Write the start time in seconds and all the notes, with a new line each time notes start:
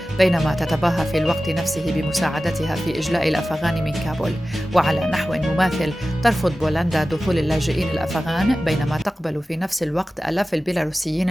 Already playing: B4
0.09 G#1 D#3 G#3 B3 D#4 G#4, brush sweep, snare
0.26 C#5
0.37 B1 D#3 G#3 B3 D#4 G#4 D#5, snare, hi-hat pedal
0.56 snare
0.67 A#1 D#3 G#3 B3 D#4 G#4 B4, brush sweep, snare
0.85 C#5
0.96 G#1 D#3 G#3 B3 D#4 G#4, snare, hi-hat pedal
1.14 D#5, snare
1.25 F#1 F#3 A#3 C#4 G#4 C#5, brush sweep, snare
1.43 C#5
1.56 F#3 A#3 C#4 G#4, snare, hi-hat pedal
1.74 snare
1.86 C#2 F#3 A#3 C#4 G#4, brush sweep, snare
2.03 C#5
2.15 F#3 A#3 C#4 G#4, snare, hi-hat pedal
2.34 C#5, snare
2.45 G#1 D#3 G#3 B3 D#4 G#4, brush sweep, snare
2.63 B4
2.75 D#3 G#3 B3 D#4 G#4, snare, hi-hat pedal
2.94 snare
3.00 C5
3.05 D#2 D#3 G#3 B3 D#4 G#4 C#5, brush sweep, snare
3.34 D#3 G#3 B3 D#4 G#4 D#5, snare, hi-hat pedal
3.53 snare
3.64 G#1 E3 G#3 C#4 D#4 G#4 E5, brush sweep, snare
3.92 B1 E3 G#3 C#4 D#4 G#4, snare, hi-hat pedal
4.12 snare
4.23 A#1 E3 G#3 C#4 D#4 G#4, brush sweep, snare
4.51 G#1 E3 G#3 C#4 D#4 G#4, snare, hi-hat pedal
4.71 snare
4.81 F#1 F#3 A#3 D#4 F#4 C#5, brush sweep, snare
5.02 D#5
5.12 F#3 A#3 D#4 F#4 D#5, snare, hi-hat pedal
5.30 snare
5.41 C#2 F#3 A#3 D#4 F#4 C#5, brush sweep, snare
5.61 A#4
5.71 F#3 A#3 D#4 F#4, snare, hi-hat pedal
5.90 B4, snare
6.01 B1 B2 D#3 F#3 B3 D#4 G#4, brush sweep, snare
6.30 B2 D#3 F#3 B3 D#4 G#4, snare, hi-hat pedal
6.49 snare
6.60 F#1 B2 D#3 F#3 B3 D#4 G#4, brush sweep, snare
6.90 B2 D#3 F#3 B3 D#4 G#4, snare, hi-hat pedal
7.09 G#4, snare
7.20 E1 E3 G#3 B3 E4 G#4, brush sweep, snare
7.49 B1 E3 G#3 B3 E4 G#4, snare, hi-hat pedal
7.69 snare
7.78 E2 E3 G#3 B3 E4 G#4 C#5, brush sweep, snare
8.09 D#2 E3 G#3 B3 E4 G#4, snare, hi-hat pedal
8.29 B4
8.39 C#2 C#3 E3 A#3 C#4 F#4 A#4, brush sweep, snare
8.68 B1 C#3 E3 A#3 C#4 F#4, snare, hi-hat pedal
8.87 snare
8.98 A#1 C#3 E3 A#3, brush sweep, snare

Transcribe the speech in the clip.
بينما تتباهى في الوقت نفسه بمساعدتها في إجلاء الأفغان من كابول. وعلى نحو مماثل ترفض بولندا دخول اللاجئين الأفغان بينما تقبل في نفس الوقت آلاف البيلاروسيين